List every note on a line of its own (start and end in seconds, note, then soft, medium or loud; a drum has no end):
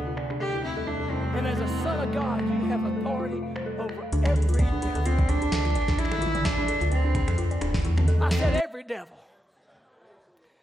0.00 0.37 D2 medium
0.00 0.37 C3 medium
0.00 0.37 D3 medium
0.00 0.37 F3 medium
0.00 0.13 B3 medium
0.07 0.11 F4 medium
0.17 0.26 D5 loud
0.17 finger snap medium
0.30 0.37 D4 medium
0.30 finger snap soft
0.40 2.25 E2 medium
0.40 4.09 C3 medium
0.40 4.09 G3 medium
0.40 4.09 A3 medium
0.40 0.62 G4 loud
0.40 0.45 A4 medium
0.53 0.57 E4 medium
0.64 0.69 C4 medium
0.64 0.88 E4 loud
0.77 0.83 A4 medium
0.87 1.12 D4 medium
0.87 0.95 A4 medium
1.00 1.04 A4 medium
1.10 1.35 C4 medium
1.10 1.15 E4 medium
1.23 1.27 C4 medium
1.33 1.58 B3 medium
1.33 1.42 A4 loud
1.47 1.53 A4 medium
1.57 1.82 C4 medium
1.57 1.62 A4 loud
1.70 1.74 E4 medium
1.80 2.05 B3 medium
1.80 1.85 C4 medium
1.93 2.00 A4 medium
2.03 3.66 A3 medium
2.03 2.12 A4 loud
2.16 2.20 A4 medium
2.21 finger snap medium
2.26 4.11 F2 medium
2.26 2.32 C5 medium
2.39 2.43 A4 medium
2.39 finger snap medium
2.50 2.58 F5 medium
2.63 2.69 F4 loud
2.73 2.78 F4 medium
2.86 2.90 C5 medium
2.96 3.01 A4 medium
3.09 3.16 F5 loud
3.19 3.28 F4 medium
3.33 3.36 F4 medium
3.43 3.51 F5 medium
3.56 3.62 C5 loud
3.56 finger snap medium
3.66 3.78 A4 medium
3.79 3.89 A4 loud
3.89 finger snap medium
4.02 4.09 F5 medium
4.12 4.67 D2 loud
4.12 4.21 D4 medium
4.12 closed hi-hat medium
4.25 4.30 D4 loud
4.25 finger snap medium
4.25 high tom medium
4.36 4.41 A4 medium
4.36 closed hi-hat soft
4.42 closed hi-hat soft
4.49 4.53 F4 medium
4.49 closed hi-hat medium
4.54 closed hi-hat medium
4.59 5.07 B3 medium
4.59 4.67 D5 loud
4.59 kick loud
4.59 closed hi-hat medium
4.72 4.79 D4 loud
4.82 4.87 D4 loud
4.82 closed hi-hat medium
4.95 5.37 D2 medium
4.95 4.99 A4 medium
4.95 closed hi-hat medium
5.05 5.30 C4 loud
5.05 5.11 F4 medium
5.05 closed hi-hat medium
5.19 5.25 D5 medium
5.19 kick loud
5.19 closed hi-hat soft
5.29 6.00 D4 loud
5.29 5.37 D4 loud
5.29 closed hi-hat medium
5.42 5.46 D4 loud
5.42 closed hi-hat medium
5.52 5.77 D2 medium
5.52 5.57 A4 medium
5.52 snare loud
5.52 closed hi-hat medium
5.65 5.69 F4 medium
5.65 finger snap soft
5.65 closed hi-hat soft
5.70 finger snap soft
5.75 6.77 A1 medium
5.75 5.84 D5 loud
5.75 finger snap soft
5.75 closed hi-hat medium
5.82 finger snap soft
5.88 5.95 D4 loud
5.88 finger snap soft
5.88 kick loud
5.88 snare medium
5.88 closed hi-hat medium
5.93 finger snap soft
5.98 6.04 D4 medium
5.98 6.46 E4 loud
5.98 finger snap soft
5.98 closed hi-hat medium
6.05 finger snap soft
6.12 6.16 A4 medium
6.12 finger snap medium
6.12 high tom soft
6.18 6.27 F4 medium
6.18 closed hi-hat medium
6.18 high tom medium
6.26 high tom medium
6.35 6.41 D5 loud
6.35 closed hi-hat medium
6.35 high tom medium
6.45 6.91 D4 loud
6.45 6.53 D4 medium
6.45 kick loud
6.45 snare loud
6.45 closed hi-hat medium
6.58 6.62 D4 loud
6.68 6.73 A4 medium
6.68 closed hi-hat medium
6.81 7.23 D2 medium
6.81 6.85 F4 medium
6.81 closed hi-hat medium
6.91 7.57 C4 medium
6.91 7.00 D5 loud
6.91 closed hi-hat medium
7.04 7.11 D4 medium
7.15 7.20 D4 loud
7.15 finger snap medium
7.15 kick loud
7.15 closed hi-hat medium
7.28 7.58 F2 loud
7.28 7.32 A4 medium
7.28 finger snap medium
7.28 closed hi-hat medium
7.38 7.43 F4 medium
7.38 closed hi-hat medium
7.51 7.58 D5 loud
7.51 closed hi-hat soft
7.61 7.80 D1 loud
7.61 7.70 D4 loud
7.61 finger snap medium
7.61 closed hi-hat medium
7.74 7.78 D4 loud
7.74 finger snap medium
7.74 kick loud
7.74 snare medium
7.74 closed hi-hat medium
7.77 closed hi-hat soft
7.79 closed hi-hat soft
7.82 8.40 E2 loud
7.82 7.90 E4 medium
7.82 closed hi-hat soft
7.85 closed hi-hat medium
7.98 8.02 C4 medium
7.98 finger snap medium
7.98 high tom medium
8.08 8.16 A4 loud
8.08 closed hi-hat medium
8.21 8.27 A4 loud
8.31 8.61 C4 medium
8.31 8.36 A4 loud
8.31 snare loud
8.31 closed hi-hat medium
8.44 8.48 E4 medium
8.44 kick loud
8.54 8.59 C4 medium
8.54 closed hi-hat soft